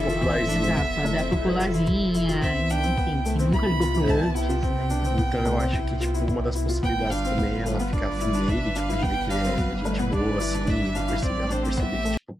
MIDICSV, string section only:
0, 0, Header, 1, 2, 480
1, 0, Start_track
1, 0, Key_signature, 0, "major"
1, 0, Tempo, 550459
1, 200, Time_signature, 4, 2, 24, 8
1, 10616, End_track
2, 0, Start_track
2, 0, Title_t, "String section"
2, 0, Program_c, 0, 48
2, 0, Note_on_c, 0, 53, 83
2, 0, Note_on_c, 0, 64, 73
2, 0, Note_on_c, 0, 69, 93
2, 2084, Note_off_c, 0, 53, 0
2, 2086, Note_off_c, 0, 69, 0
2, 2112, Note_on_c, 0, 59, 80
2, 2113, Note_on_c, 0, 48, 93
2, 5921, Note_off_c, 0, 48, 0
2, 5921, Note_off_c, 0, 59, 0
2, 5924, Note_off_c, 0, 64, 0
2, 5958, Note_on_c, 0, 55, 79
2, 5960, Note_on_c, 0, 71, 89
2, 5963, Note_on_c, 0, 65, 76
2, 7862, Note_off_c, 0, 65, 0
2, 7879, Note_on_c, 0, 52, 78
2, 9764, Note_off_c, 0, 55, 0
2, 9765, Note_off_c, 0, 71, 0
2, 9780, Note_off_c, 0, 52, 0
2, 9793, Note_on_c, 0, 57, 85
2, 9793, Note_on_c, 0, 60, 79
2, 9796, Note_on_c, 0, 67, 99
2, 10616, Note_off_c, 0, 57, 0
2, 10616, Note_off_c, 0, 60, 0
2, 10616, Note_off_c, 0, 67, 0
2, 10616, End_track
0, 0, End_of_file